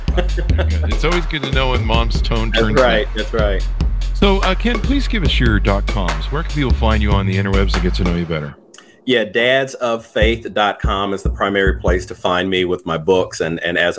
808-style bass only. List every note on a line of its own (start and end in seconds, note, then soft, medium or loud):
0.08 0.48 G1 loud
0.50 0.89 D#2 loud
0.91 1.31 D#1 loud
1.53 1.75 D#1 loud
1.74 1.85 A#2 loud
1.84 1.94 D#1 loud
1.94 2.14 F1 loud
2.15 3.35 F1 loud
3.39 3.72 F1 loud
3.70 3.80 D#1 loud
3.81 4.20 F1 loud
4.22 4.81 F1 loud
4.84 5.24 F1 loud
5.25 5.45 G#1 loud
5.46 6.66 G1 loud
6.70 7.10 C2 loud
7.12 7.51 G#2 loud
7.53 8.12 G#1 loud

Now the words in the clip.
it's always good to know when mom's tone turns. That's right. That's right. So, uh, Ken, please give us your dot coms. Where can people find you on the interwebs and get to know you better? Yeah, dadsoffaith.com is the primary place to find me with my books and, and as